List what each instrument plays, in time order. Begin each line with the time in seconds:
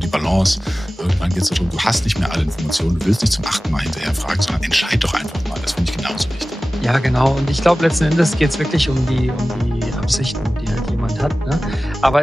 0.03 synth arpeggio sound G#3, open hi-hat
0.14 detuned saw bass G#1, synth arpeggio sound A3, closed hi-hat
0.24 synth arpeggio sound G#4, kick, snare, closed hi-hat
0.35 synth arpeggio sound G#3
0.45 detuned saw bass D#1, synth arpeggio sound D#4, kick, open hi-hat
0.56 detuned saw bass D#1, synth arpeggio sound G#3, closed hi-hat
0.67 synth arpeggio sound D#4, kick, snare, closed hi-hat
0.77 detuned saw bass G#1, synth arpeggio sound G#3
0.88 synth arpeggio sound A3, open hi-hat
0.99 detuned saw bass G#1, synth arpeggio sound G#4, closed hi-hat
1.09 synth arpeggio sound G#3, kick, snare, closed hi-hat
1.20 synth arpeggio sound D#4
1.31 detuned saw bass D#1, synth arpeggio sound G#3, open hi-hat
1.41 detuned saw bass D#1, synth arpeggio sound D#4, closed hi-hat
1.52 synth arpeggio sound G#3, kick, snare, closed hi-hat
1.63 detuned saw bass G#1, synth arpeggio sound A3
1.73 synth arpeggio sound G#4, open hi-hat
1.84 detuned saw bass G#1, synth arpeggio sound G#3, closed hi-hat
1.94 synth arpeggio sound D#4, kick, snare, closed hi-hat, riser, shaker
2.05 synth arpeggio sound G#3, shaker
2.16 detuned saw bass G#1, synth arpeggio sound D#4, kick, snare, open hi-hat, shaker
2.26 detuned saw bass G#2, synth arpeggio sound G#3, closed hi-hat, shaker
2.37 synth arpeggio sound A3, kick, snare, closed hi-hat, shaker
2.48 detuned saw bass G#1, synth arpeggio sound G#4, shaker
2.58 synth arpeggio sound G#3, snare, open hi-hat, shaker
2.69 detuned saw bass G#2, synth arpeggio sound D#4, closed hi-hat, shaker
2.79 synth arpeggio sound G#3, kick, snare, closed hi-hat, shaker
2.90 synth arpeggio sound D#4, shaker
3.01 detuned saw bass G#1, synth arpeggio sound G#3, snare, open hi-hat, shaker
3.11 detuned saw bass G#1, synth arpeggio sound A3, closed hi-hat, shaker
3.22 synth arpeggio sound G#4, kick, snare, closed hi-hat, shaker
3.33 detuned saw bass G#1, synth arpeggio sound G#3, shaker
3.43 synth arpeggio sound D#4, snare, open hi-hat, shaker
3.54 detuned saw bass G#1, synth arpeggio sound G#3, closed hi-hat, shaker
3.64 synth arpeggio sound D#4, kick, snare, closed hi-hat, shaker
3.75 synth arpeggio sound G#3, shaker
3.86 detuned saw bass D#1, synth arpeggio sound A3, snare, open hi-hat, shaker
3.96 detuned saw bass D#1, synth arpeggio sound G#4, closed hi-hat, shaker
4.07 synth arpeggio sound G#3, kick, snare, closed hi-hat, shaker
4.18 detuned saw bass G#1, synth arpeggio sound D#4, shaker
4.28 synth arpeggio sound G#3, snare, open hi-hat, shaker
4.39 detuned saw bass G#1, synth arpeggio sound D#4, closed hi-hat, shaker
4.50 synth arpeggio sound G#3, kick, snare, closed hi-hat, shaker
4.60 synth arpeggio sound A3, shaker
4.71 detuned saw bass D#1, synth arpeggio sound G#4, snare, open hi-hat, shaker
4.82 detuned saw bass D#1, synth arpeggio sound G#3, closed hi-hat, shaker
4.92 synth arpeggio sound D#4, kick, snare, closed hi-hat, shaker
5.03 detuned saw bass D#1, synth arpeggio sound G#3, shaker
5.14 synth arpeggio sound D#4, snare, open hi-hat, shaker
5.24 detuned saw bass D#1, synth arpeggio sound G#3, closed hi-hat, shaker
5.35 synth arpeggio sound A3, kick, snare, closed hi-hat, shaker
5.45 synth arpeggio sound G#4, snare, shaker
5.56 detuned saw bass G#1, synth arpeggio sound G#3, kick, snare, open hi-hat, shaker
5.67 detuned saw bass G#2, synth arpeggio sound D#4, snare, closed hi-hat, shaker
5.77 synth arpeggio sound G#3, kick, snare, closed hi-hat, shaker
5.88 detuned saw bass G#1, synth arpeggio sound D#4, snare, shaker
5.99 synth arpeggio sound G#3, snare, open hi-hat, shaker
6.09 detuned saw bass G#2, synth arpeggio sound A3, snare, closed hi-hat, shaker
6.20 synth arpeggio sound G#4, kick, snare, closed hi-hat, shaker
6.31 synth arpeggio sound G#3, snare, shaker
6.41 detuned saw bass G#1, synth arpeggio sound D#4, snare, open hi-hat, shaker
6.52 detuned saw bass G#1, synth arpeggio sound G#3, snare, closed hi-hat, shaker
6.62 synth arpeggio sound D#4, kick, snare, closed hi-hat, shaker
6.73 detuned saw bass G#1, synth arpeggio sound G#3, snare, shaker
6.84 synth arpeggio sound A3, snare, open hi-hat, shaker
6.94 detuned saw bass G#1, synth arpeggio sound G#4, snare, closed hi-hat, shaker
7.05 synth arpeggio sound G#3, kick, snare, closed hi-hat, shaker
7.16 synth arpeggio sound D#4, snare, shaker
7.26 synth arpeggio sound G#3, kick, snare, open hi-hat, shaker
7.37 synth arpeggio sound D#4, snare, closed hi-hat, shaker
7.47 synth arpeggio sound G#3, kick, snare, closed hi-hat, shaker
7.58 detuned saw bass G#1, synth arpeggio sound A3, snare, shaker
7.69 synth arpeggio sound G#4, snare, open hi-hat, shaker
7.79 detuned saw bass G#1, synth arpeggio sound G#3, snare, closed hi-hat, shaker
7.90 synth arpeggio sound D#4, kick, snare, closed hi-hat, shaker
8.01 synth arpeggio sound G#3, snare, shaker
8.11 synth arpeggio sound D#4, snare, open hi-hat, shaker
8.22 synth arpeggio sound G#3, snare, closed hi-hat, shaker
8.33 synth arpeggio sound A3, kick, snare, closed hi-hat, shaker
8.43 synth arpeggio sound G#4, snare, shaker
8.54 synth arpeggio sound G#3, snare, open hi-hat, shaker
8.65 detuned saw bass D#1, synth arpeggio sound D#4, snare, closed hi-hat, shaker
8.75 ambient pad G#2 D#3, synth arpeggio sound G#3, kick, closed hi-hat, crash, sub drop, shaker
8.86 synth arpeggio sound D#4
8.96 detuned saw bass G#1, synth arpeggio sound G#4, kick, open hi-hat, shaker
9.07 detuned saw bass G#2, synth arpeggio sound D#4, closed hi-hat, shaker
9.18 synth arpeggio sound G#3, kick, closed hi-hat, shaker
9.29 detuned saw bass G#1, synth arpeggio sound B3
9.39 synth arpeggio sound G#3, open hi-hat, shaker
9.50 detuned saw bass G#2, synth arpeggio sound G#3, closed hi-hat, shaker
9.60 synth arpeggio sound D#4, kick, closed hi-hat, shaker
9.71 synth arpeggio sound G#4
9.82 detuned saw bass G#1, synth arpeggio sound D#4, open hi-hat, shaker
9.92 detuned saw bass G#1, synth arpeggio sound G#3, closed hi-hat, shaker
10.03 synth arpeggio sound B3, kick, closed hi-hat, shaker
10.13 detuned saw bass G#1, synth arpeggio sound G#3
10.24 synth arpeggio sound G#3, open hi-hat, shaker
10.35 detuned saw bass G#1, synth arpeggio sound D#4, closed hi-hat, shaker
10.45 synth arpeggio sound G#4, kick, closed hi-hat, shaker
10.56 synth arpeggio sound D#4
10.67 detuned saw bass D#1, synth arpeggio sound G#3, open hi-hat, shaker
10.77 detuned saw bass D#1, synth arpeggio sound B3, closed hi-hat, shaker
10.88 synth arpeggio sound G#3, kick, closed hi-hat, shaker
10.99 detuned saw bass G#1, synth arpeggio sound G#3
11.09 synth arpeggio sound D#4, open hi-hat, shaker
11.20 detuned saw bass G#1, synth arpeggio sound G#4, closed hi-hat, shaker
11.30 synth arpeggio sound D#4, kick, closed hi-hat, shaker
11.41 synth arpeggio sound G#3
11.52 detuned saw bass D#1, synth arpeggio sound B3, open hi-hat, shaker
11.62 detuned saw bass D#1, synth arpeggio sound G#3, closed hi-hat, shaker
11.73 synth arpeggio sound G#3, kick, closed hi-hat, shaker
11.84 detuned saw bass G#1, synth arpeggio sound D#4
11.94 synth arpeggio sound G#4, open hi-hat, shaker
12.05 detuned saw bass G#1, synth arpeggio sound D#4, closed hi-hat, shaker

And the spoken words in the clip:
die Balance. Irgendwann geht es darum, du hast nicht mehr alle Informationen, du willst nicht zum achten Mal hinterher fragen, sondern entscheid doch einfach mal. Das finde ich genauso wichtig. Ja, genau. Und ich glaube, letzten Endes geht es wirklich um die, um die Absichten, die halt jemand hat. Ne? Aber